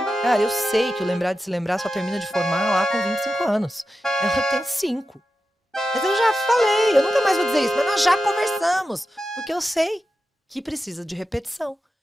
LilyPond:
\new Staff \with { instrumentName = "Bandoneon" } { \time 4/4 \key f \minor \tempo 4 = 105 << { f''4 g''8 r4. aes''4 | aes''4 bes''8 r4. aes''4 | r2 g''4. f''8~ | f''2. r4 |
aes''8 r2. r8 | } \\ { <aes' c''>2 r4 c''4 | <des'' f''>2 r4 <des'' f''>4 | r2 <c'' e''>4. <aes' c''>8~ | <aes' c''>2. r4 |
r1 | } >> }